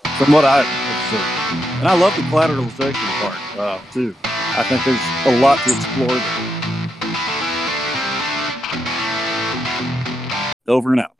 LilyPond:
\new Staff \with { instrumentName = "Distorted electric guitar" } { \clef bass \time 4/4 \key a \major \tempo 4 = 114 <e, b, e>8 <d a d'>8 <b, fis b>4. <d a>16 <e, b,>16 <e, b,>8 <e, b, e>8 | <e, b,>8 <e, b,>8 r16 <e, b,>16 <a, e>16 <b, fis>16 r2 | <a, e a>8 <g d' g'>8 <e b e'>4. <g d'>16 <a, e>16 <a, e>8 <a, e a>8 | <a, e>8 <a, e>8 r16 <a, e>16 <e b>16 <d a>16 <e b e'>8 <d a d'>8 <c g c'>8 <d a d'>8 |
r8 <e, b,>16 <e, b,>16 <a, e a>4 <e, b,>16 <e, b,>16 <e, b,>8 <e, b,>8 <g, d g>8 | }